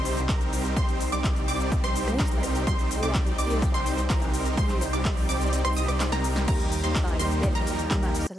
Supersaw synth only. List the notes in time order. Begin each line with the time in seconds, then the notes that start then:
Already playing: G3 C4 D#4 G4 C5
0.29 G3 C4 D#4 G4 A#4
0.77 G3 C4 D#4 G4 C5
1.12 G3 C4 D#4 G4 D5
1.48 G3 C4 D#4 G4 D5
1.84 G3 C4 D#4 G4 C5
2.20 G3 C4 D#4 G4 A#4
2.67 G3 C4 D#4 G4 C5
3.03 G3 C4 D#4 G4 D5
3.39 G3 C4 D#4 G4 D5
3.74 G3 C4 D#4 G4 C5
4.10 G3 C4 D#4 G4 A#4
4.58 G3 C4 D#4 G4 C5
4.93 G3 C4 D#4 G4 D5
5.29 G3 C4 D#4 G4 D5
5.65 G3 C4 D#4 G4 C5
5.77 G3 C4 D#4 G4 D#5
5.89 G3 C4 D#4 G4 D5
6.12 G3 C4 D#4 G4 A#4
6.48 G3 A#3 D#4 G4 A#4
6.84 G3 A#3 D#4 G4 C5
7.19 G3 A#3 D#4 G4 C5
7.55 G3 A#3 D#4 G4 A#4
7.91 G3 A#3 D#4 G4 A#4